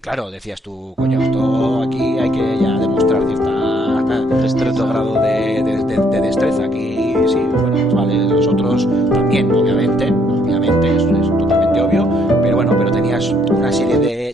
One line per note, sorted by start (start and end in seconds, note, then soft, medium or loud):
0.98 2.54 C3 soft
1.17 1.50 E4 soft
1.39 1.71 C4 soft
1.60 2.23 G4 soft
1.99 2.31 E4 soft
2.19 2.51 C4 soft
2.40 2.71 G4 soft
2.60 2.91 G3 soft
2.79 3.11 E4 soft
2.97 3.31 C4 soft
2.97 3.39 A4 medium
3.19 3.38 G4 soft
3.40 4.08 G4 soft
3.61 4.01 E4 soft
3.87 4.25 C4 soft
4.09 4.33 G4 soft
4.31 5.93 C3 soft
4.31 5.16 C5 soft
4.54 4.88 E4 soft
4.76 5.09 C4 soft
4.96 5.61 G4 soft
5.15 5.97 E5 medium
5.37 5.70 E4 soft
5.56 5.89 C4 soft
5.78 6.10 G4 soft
5.97 6.29 G3 soft
5.97 6.37 D5 soft
6.16 6.48 E4 soft
6.37 6.68 C4 soft
6.37 7.14 C5 soft
6.56 7.18 G4 soft
6.97 7.27 E4 soft
7.15 7.46 C4 soft
7.15 7.54 A4 soft
7.35 7.54 G4 soft
7.53 9.08 B2 soft
7.53 8.32 B4 soft
7.73 8.04 D4 soft
7.92 8.24 G3 soft
8.12 8.76 D4 soft
8.30 9.10 A4 soft
8.51 8.83 G3 soft
8.71 9.03 B3 soft
8.91 9.23 D4 soft
9.11 10.63 B2 soft
9.11 9.50 G4 medium
9.32 9.62 G3 soft
9.50 9.81 B3 soft
9.50 9.88 A4 medium
9.71 10.32 D4 soft
9.88 10.66 G4 soft
10.09 10.39 G3 soft
10.28 10.59 B3 soft
10.48 10.67 D4 soft
10.68 12.25 E2 soft
10.68 11.51 B4 medium
10.89 11.22 D4 soft
11.10 11.43 G3 soft
11.31 11.94 E4 soft
11.50 12.28 E5 medium
11.71 12.01 D4 soft
11.92 12.21 G3 soft
12.10 12.41 E4 soft
12.29 12.61 B2 soft
12.29 12.68 D5 medium
12.51 12.81 D4 soft
12.71 13.02 G3 soft
12.71 13.50 B4 medium
12.91 13.55 E4 soft
13.30 13.62 D4 soft
13.50 13.83 G3 soft
13.50 13.91 G4 soft
13.72 13.92 E4 soft
13.91 14.08 D3 soft
13.91 14.08 A4 soft